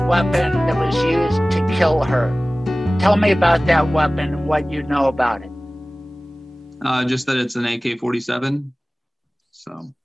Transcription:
Already playing: B1 B2 G3 B3 D4 F#4
0.13 G3 D4 F#4
0.33 C#2 F#4, shaker
0.52 B1 B2 A3 D4 E4 F#4
0.72 A3 D4 F#4 G4
0.92 A3 D4 F#4 B4
1.12 G#4
1.29 F#2 F#3 A4
1.49 F#2
1.68 A3 D4 F#4
1.88 B1
2.08 B1 B2 A3 D4 F#4
2.66 A3 D4 F#4
2.86 F#2 F#3
3.05 F#2
3.25 A3 D4 F#4
3.44 B1
3.59 D2 D3
3.66 F#3
3.70 C#4
3.75 E4

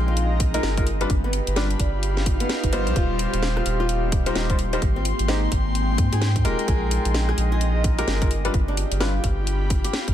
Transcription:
Already playing: A#1 G#3 C4 D#4 F4 A#4 D#5 A#5
0.08 F4
0.17 closed hi-hat
0.40 kick, open hi-hat
0.54 G#3 D#4 F4 A#4, closed hi-hat
0.63 G1 G#3 D#4 F4 A#4, snare
0.77 G#3 D#4 F4 A#4, kick, closed hi-hat
0.87 B3 D4 G4, open hi-hat
1.01 G3 D4 F4 B4, closed hi-hat
1.10 G1 B5, kick, closed hi-hat
1.24 B3
1.33 open hi-hat
1.38 F5
1.47 G1, closed hi-hat
1.56 G3 D4 F4 B4, snare
1.70 closed hi-hat
1.80 G1, kick, open hi-hat
2.03 closed hi-hat, swell
2.17 snare
2.26 kick, open hi-hat
2.40 B3, closed hi-hat
2.49 snare
2.64 G1, kick, closed hi-hat
2.73 G3 B3 D#4 F4 C5, cross-stick, open hi-hat
2.87 B1, closed hi-hat
2.96 D#1 A#3 C4 F4, kick, closed hi-hat
3.19 open hi-hat
3.33 D#1, closed hi-hat
3.43 snare
3.57 F4, cross-stick
3.66 D#1, open hi-hat
3.80 F4 C6
3.89 closed hi-hat
4.12 kick, open hi-hat
4.26 G3 D#4 F4 C5, closed hi-hat
4.35 D#1 G3 D#4 F4 C5, snare
4.50 G3 D#4 F4 C5, kick, closed hi-hat
4.59 open hi-hat
4.73 G3 D#4 F4 C5, closed hi-hat
4.82 G#1 G#3 D#4 G4, kick, closed hi-hat
4.96 C4
5.04 G5, open hi-hat
5.19 G#1, closed hi-hat
5.28 G#3 D#4 G4 C5, snare
5.52 G#1, kick, open hi-hat
5.75 closed hi-hat
5.98 G#2, kick, open hi-hat
6.12 G#2 G#4, closed hi-hat
6.22 snare
6.36 kick, closed hi-hat
6.45 D#1 G#3 D#4 F4 G4 A#4, open hi-hat
6.59 closed hi-hat
6.68 A#1 F4 G#4, kick, closed hi-hat
6.91 open hi-hat
6.96 D#5
7.05 A#1, closed hi-hat
7.14 snare
7.29 G#4, cross-stick
7.38 A#1, open hi-hat
7.42 A#5
7.52 G#4
7.61 closed hi-hat
7.84 kick, open hi-hat
7.98 G#3 D#4 F4 G4 A#4, closed hi-hat
8.07 G1 G#3 F4, snare
8.22 G#3 D#4 F4 A#4, kick, closed hi-hat
8.31 B3 D4 G4, open hi-hat
8.45 G3 D4 F4 B4, closed hi-hat
8.54 G1, kick, closed hi-hat
8.68 D4
8.77 open hi-hat
8.91 G1, closed hi-hat
9.01 G3 D4 F4 B4, snare
9.10 F5
9.24 G1 B5, kick, open hi-hat
9.47 closed hi-hat
9.70 kick, open hi-hat
9.84 G4, closed hi-hat
9.93 snare
10.08 G1, kick, closed hi-hat

